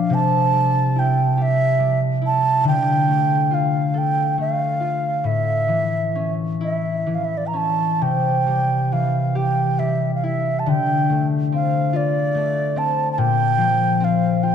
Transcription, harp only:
Already playing: A#2 F3 D4 F4
0.10 C3
0.53 G3
0.96 E4
1.37 G4
1.79 G3
2.22 E4
2.64 D3
3.08 A3
3.51 F4
3.94 A4
4.38 A3
4.80 F4
5.24 A2
5.68 E3
6.15 C#4
6.61 E4
7.06 E3
7.53 C#4
8.01 C3
8.47 G3
8.92 E3
9.35 G4
9.79 G3
10.23 E4
10.66 D3
11.10 A3
11.52 C4
11.93 F4
12.35 A3
12.76 C4
13.18 A#2
13.58 F3
14.00 C4
14.43 F4

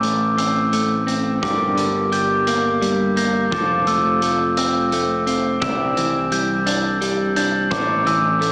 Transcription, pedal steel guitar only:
Already playing: A3 A4 C5 E5
1.43 G3 G4 A#4 D5
3.51 F3 F4 A4 C5
5.61 C4 G4 D5 E5
7.71 A3 A4 C5

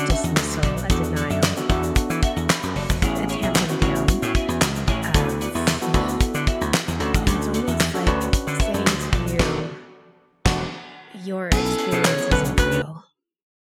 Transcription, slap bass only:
0.24 E2
0.36 D2
0.63 B1
0.90 E2
1.30 F#2
1.70 E2
2.10 E3
2.36 E2
2.63 F#2
2.76 F#1
2.90 E1
3.02 A1
3.43 B1
3.82 A1
4.22 A2
4.49 E2
4.61 C#2
4.88 A1
5.15 D2
5.55 E2
5.94 D2
6.20 muted slap bass stroke
6.34 D3
6.61 D2
6.88 E2
7.00 D2
7.14 A1
7.27 D2
7.68 E2
8.07 D2
8.47 D3
8.74 F#2
8.86 D2
9.13 B1
9.39 E1
10.46 E1
11.52 B1
11.92 B2
12.32 B1
12.58 D2

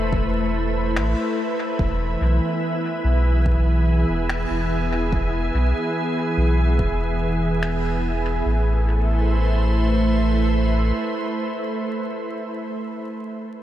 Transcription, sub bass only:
Already playing: E1
0.96 A1
1.79 E1
2.21 B1
3.04 B1
4.09 E1
4.50 E1
5.54 B1
6.37 B1
6.79 E1
8.46 A1

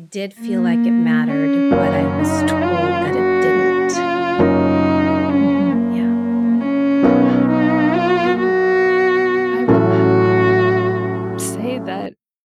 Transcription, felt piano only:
1.71 F#1 F#2 F#3 C#4 A#4 F5
4.39 F#1 F#2 F#3 C#4 F4 A#4
7.03 B1 B2 F#3 B3 D#4 A#4
9.68 A1 A2 F#3 C#4 E4 A4

